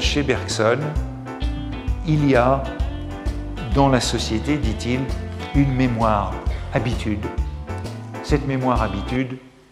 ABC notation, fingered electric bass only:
X:1
M:4/4
L:1/8
Q:"Swing" 1/4=131
K:G
V:1 name="Fingered electric bass" clef=bass
D,, F,, A,,2 B,,2 A,,,2 | G,,,2 B,,,2 =F,,,2 G,,,2 | G,,, B,,, D,,2 E,,2 =F,,2 | G,,,2 B,,,2 =F,,,2 E,,2 |
D,, F,, A,,2 B,,2 B,,,2 |]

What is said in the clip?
chez Bergson, il y a dans la société, dit-il, une mémoire habitude. Cette mémoire habitude,